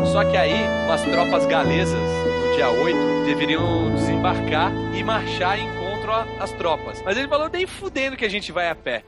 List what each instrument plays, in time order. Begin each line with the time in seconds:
Already playing: violin C#5
0.00 grand piano E2
0.50 grand piano A3, violin D5
1.04 grand piano C#4 A4, violin E5
1.32 violin C#5
1.62 grand piano E2, violin B4
2.25 grand piano B3
2.92 grand piano D4 G#4
3.55 grand piano A1, violin A4
3.66 grand piano E2
3.75 grand piano E3
3.83 grand piano A3
3.93 grand piano C#4
4.01 grand piano E4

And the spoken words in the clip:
Só que aí, umas tropas galesas, no dia 8, deveriam desembarcar e marchar em encontro a- às tropas. Mas ele falou, nem fudendo que a gente vai a pé.